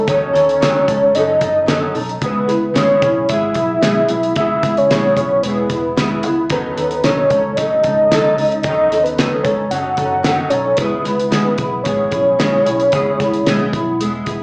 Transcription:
0.07 D#2 D#3 F#3 C#4 D#4 A4 C#5, kick, closed hi-hat
0.33 D#2 D#4 A4, snare, closed hi-hat
0.37 C#4
0.49 closed hi-hat
0.60 C#2 D#3 F#3 C#4 D#4 A4, snare, closed hi-hat
0.88 C#2 C#4 D#4 A4, kick, closed hi-hat
1.14 F#1 F#3 C#4 D#4 A4 D#5, closed hi-hat
1.41 F#1 C#4 D#4 A4, kick, closed hi-hat
1.66 D#3 F#3 C#4 D#4 A4, snare, closed hi-hat
1.94 B1 C#4 D#4 A4, open hi-hat
2.09 closed hi-hat
2.21 C#2 C#3 G#3 B3 E4 G#4, kick, closed hi-hat
2.25 B4
2.47 C#2 B3 E4 G#4, snare, closed hi-hat
2.74 A1 C#3 G#3 B3 E4 G#4 C#5, snare, closed hi-hat
3.02 B1 E4 G#4, kick, closed hi-hat
3.06 B3
3.29 G#1 G#3 B3 E4 E5, kick, closed hi-hat
3.33 G#4
3.54 B1 E4 G#4, kick, closed hi-hat
3.59 B3
3.81 B1 C#3 G#3 B3 E4 G#4, snare, closed hi-hat
4.09 B1 E4 G#4, closed hi-hat
4.13 B3
4.23 closed hi-hat
4.36 C#2 C#3 G#3 B3 E4 E5, kick, closed hi-hat
4.40 G#4
4.63 C#2 E4 G#4, kick, snare, closed hi-hat
4.67 B3
4.77 C#5, closed hi-hat
4.90 B1 C#3 G#3 B3 E4 G#4, snare, closed hi-hat
5.16 B1 E4 G#4 C#5, kick, closed hi-hat
5.21 B3
5.43 E1 G#3 B3 B4, closed hi-hat
5.47 E4 G#4
5.70 E1 G#4, kick, closed hi-hat
5.74 B3 E4
5.96 C#3 G#3 B3 E4 G#4, snare, closed hi-hat
6.23 C#2 E4 G#4, closed hi-hat
6.28 B3
6.50 D#2 D#3 F#3 C#4 D#4 A4 B4, kick, closed hi-hat
6.76 D#2 C#4 D#4 A4, closed hi-hat
6.91 closed hi-hat
7.04 B1 D#3 F#3 C#4 D#4 A4 C#5, snare, closed hi-hat
7.30 C#2 C#4 D#4 A4, kick, closed hi-hat
7.57 A1 F#3 C#4 D#4 A4 D#5, kick, closed hi-hat
7.83 C#2 C#4 D#4 A4, kick, closed hi-hat
8.11 C#2 D#3 F#3 C#4 D#4 A4, snare, closed hi-hat
8.37 C#2 C#4 D#4 A4, open hi-hat
8.52 closed hi-hat
8.63 D#2 D#3 F#3 D#5, kick, closed hi-hat
8.68 C#4 D#4 A4
8.90 D#2 D#4 A4, snare, closed hi-hat
8.95 C#4
9.04 B4, closed hi-hat
9.18 C#2 D#3 F#3 C#4 D#4 A4, snare, closed hi-hat
9.43 C#2 D#4 A4 C#5, kick, closed hi-hat
9.49 C#4
9.71 F#1 F#3 C#4 D#4 A4 F#5, closed hi-hat
9.97 F#1 D#4 A4, kick, closed hi-hat
10.02 C#4
10.23 D#3 F#3 C#4 D#4 A4, snare, closed hi-hat
10.50 B1 D#4 A4 C#5, closed hi-hat
10.55 C#4
10.77 C#2 C#3 G#3 B3 B4, kick, closed hi-hat
10.81 E4 G#4
11.04 C#2 B3 E4 G#4, snare, closed hi-hat
11.20 closed hi-hat
11.31 A1 C#3 G#3 B3 E4 G#4, snare, closed hi-hat
11.58 B1 E4 G#4, kick, closed hi-hat
11.62 B3
11.84 G#1 G#3 B3 E4 C#5, kick, closed hi-hat
11.88 G#4
12.11 B1 B3 E4 G#4, kick, closed hi-hat
12.39 B1 C#3 G#3 B3 E4 G#4, snare, closed hi-hat
12.65 B1 B3 E4 G#4, closed hi-hat
12.80 closed hi-hat
12.92 C#2 C#3 G#3 B3 E4 G#4, kick, closed hi-hat
13.20 C#2 E4 G#4, kick, snare, closed hi-hat
13.24 B3
13.34 closed hi-hat
13.46 B1 C#3 G#3 B3 E4 G#4, snare, closed hi-hat
13.73 B1 B3 E4 G#4, kick, closed hi-hat
13.99 E1 G#3 B3 E4, closed hi-hat
14.04 G#4
14.26 E1 B3 E4 G#4, kick, closed hi-hat

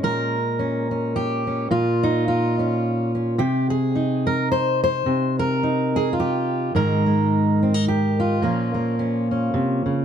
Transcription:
Already playing: G#3 C#4
0.03 A#2 A#4
0.59 C#4
0.91 C#4
1.16 G4
1.47 C#4
1.71 A#2 F4
2.03 D#4
2.28 F4
2.59 C#4
3.15 C#4
3.38 C3 G4
3.70 G#4
3.95 D#4
4.27 A#4
4.52 C5
4.84 C5
5.06 C3
5.39 A#4
5.63 D#4
5.96 G#4
6.13 F4
6.20 G4
6.75 G#2 D#3 G#3 D#4 A#4
7.06 G#3
7.63 C4
7.74 D#4
7.88 G4
8.20 F4
8.42 A#2 F3 A#3 C#4
8.74 A#3
8.99 C#4
9.31 C#4
9.54 C3
9.86 C#3

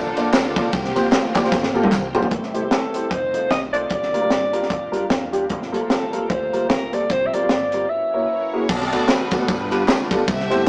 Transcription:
Already playing: F2 F3 A#3 D4 F4 A4 D5
0.17 A#3 D4 F4 A4 D5, ride, tambourine
0.33 C#2 D4 F4 A4, snare, clap, ride, tambourine
0.56 A#3 D4 F4 A4 D5, kick, ride, tambourine
0.73 C2 F3 A#3 C4 G4, kick, ride, tambourine
0.85 snare
0.96 A#1 A#3 C4 F4 G4 C5, ride, tambourine
1.12 A1 A#3 F4, snare, clap, ride, tambourine
1.35 A#3 C4 F4 G4 D5, kick, clap, ride, tambourine
1.44 A#3 C4 F4 G4 C5, snare
1.52 G1, kick, snare, tambourine
1.63 snare
1.74 A#3 C4 F4 G4 A4, tambourine
1.84 high tom
1.92 C2, clap, mid tom, tambourine
2.15 A#3 C4 F4 G4 C5, floor tom, tambourine
2.23 floor tom
2.31 A1 E3 G3 A3 C4 E4 G4, kick, closed hi-hat
2.43 snare
2.54 C2 A3 E4 G4 C5, closed hi-hat
2.63 A3 E4 G4 C5
2.71 A1 A4, snare, closed hi-hat
2.94 A3 E4 G4 C5, closed hi-hat
3.11 F1 D#3 F3 A3 C4 D#4 F4 C5, kick, closed hi-hat
3.34 C2 A3 D#4 F4 C5, closed hi-hat
3.51 B1 D#5, kick, snare, closed hi-hat
3.73 A3 D#4 F4 C5 D5, closed hi-hat
3.90 A#1 A#2 D3 G3 A#3 D4 F4, kick, closed hi-hat
4.03 snare
4.13 D2 G3 D4 F4 A#4, closed hi-hat
4.21 G3 D4 F4 A#4
4.30 G2, snare, closed hi-hat
4.53 G3 D4 F4 A#4, closed hi-hat
4.63 snare
4.70 F2, kick, closed hi-hat
4.92 G3 D4 F4 A#4, closed hi-hat
5.10 E2, kick, snare, closed hi-hat
5.32 G3 D4 F4 G4, closed hi-hat
5.49 G1 G2 F3 A3 G4 A4, kick, closed hi-hat
5.62 snare
5.72 A1 G3 A#3 F4 A4, closed hi-hat
5.81 G3 A#3 F4 A#4
5.90 A1 A4, snare, closed hi-hat
6.12 G3 A#3 F4 A#4, closed hi-hat
6.29 D2 C5, kick, closed hi-hat
6.53 G3 A#3 F4 A#4, closed hi-hat
6.69 C#2 A#4, kick, snare, closed hi-hat
6.93 G3 A#3 F4 A4 D5, closed hi-hat
7.09 C2 C3 F3 C4 C5, kick, closed hi-hat
7.26 E5
7.33 A1 G3 C4 F4 A#4 D5, closed hi-hat
7.42 G3 C4 F4 A#4
7.49 G1, snare, closed hi-hat
7.72 G3 C4 F4 A#4, closed hi-hat
7.89 E3 F#3 C#4 E4 F#4 E5
8.13 A#3 E4 F#4 A#4 C#5
8.22 B4
8.30 E4 A#4 C#5
8.53 A#3 E4 F#4 G#4
8.69 B1 B2 F#4 A4 D5, kick, crash, tambourine
8.81 snare
8.92 D2 A3 B3 D4 F#4 B4, ride, tambourine
9.08 A1 B4, snare, clap, ride, tambourine
9.31 A3 B3 D4 F#4 A4 B4, kick, ride, tambourine
9.40 A3 B3 D4 F#4 B4
9.48 G1 G2 D4 F4 B4, kick, ride, tambourine
9.71 G3 B3 D4 F4 B4, ride, tambourine
9.88 C#2, snare, clap, ride, tambourine
10.11 G3 B3 D4 F4 A4, kick, ride, tambourine
10.28 C2 C3 G4 A4 E5, kick, ride, tambourine
10.40 snare
10.50 G1 A3 C4 E4 G4 C5, ride, tambourine

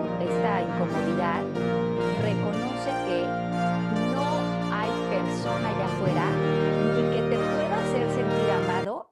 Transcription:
Already playing: D#3 G3 D#4 A#4
0.02 A#1 A#2 A#3 A#4
0.24 A#1 A#2 A#3 A#4
0.67 A#1 A#2 A#3 A#4
0.88 G1 G2 G3 G4
1.32 G1 G2 G3 G4
1.53 A#1 A#2 A#3 A#4
1.96 A#1 A#2 A#3 A#4
2.18 A#1 A#2 F3 A#3 D4 A#4
2.51 D5
2.85 G5
3.17 F5
3.49 A#2 F3 A#3 D4 F5
3.94 D5
4.15 A#2 F3 A#3 D4 D5
4.60 D5
4.79 A#2 F3 A#3 D4 A#4
5.23 A#4
5.42 D2 A#2 F3 A#3 D4 D5
5.85 D5
6.06 D#2 A#2 D#3 G3 A#3 D#4 G4 A#4
6.37 A#4
6.69 F5
7.00 D#5
7.32 A#2 G3 A#3 D#4 D#5
7.76 A#4
7.97 A#2 G3 A#3 D#4 G4
8.29 A#4
8.61 F5

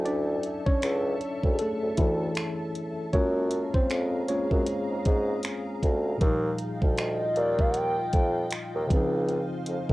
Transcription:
Already playing: D2 F#3 C#4 E4 A4 E5 A5
0.05 D4 D5, closed hi-hat
0.43 closed hi-hat
0.66 C#4 C#5, kick
0.82 C#2, finger snap, closed hi-hat
1.21 closed hi-hat
1.43 D2, kick
1.54 G#4
1.59 A3 A4, closed hi-hat
1.82 D2
1.97 D2 E3 E4, kick, closed hi-hat
2.35 finger snap, closed hi-hat
2.75 closed hi-hat
3.13 F#2 G#3 A#3 C#4 F4 G#4 C#5 F5 A#5, kick, closed hi-hat
3.51 closed hi-hat
3.74 C4 C5, kick
3.90 F2, finger snap, closed hi-hat
4.28 G#3 A#3 C#4 F4 C#5, closed hi-hat
4.51 F#2 G#3 G#4, kick
4.67 closed hi-hat
4.90 G#2
5.05 G#2, kick, closed hi-hat
5.43 finger snap, closed hi-hat
5.83 D2, kick, closed hi-hat
6.17 D#2 A#2 F3 D#5 G5, kick, closed hi-hat
6.21 G3 F4 F5
6.27 D#4
6.58 closed hi-hat
6.82 D2, kick
6.98 D#5, finger snap, closed hi-hat
7.36 D#2 D5, closed hi-hat
7.59 F5, kick
7.70 F#5, closed hi-hat
7.76 G5
8.13 F2, kick, closed hi-hat
8.51 finger snap, closed hi-hat
8.75 D#2
8.87 C#2 C#3 F3 C5 F5, kick
8.91 C4 D#4 G#4, closed hi-hat
8.96 D#4
9.29 closed hi-hat
9.66 F2, closed hi-hat
9.89 kick

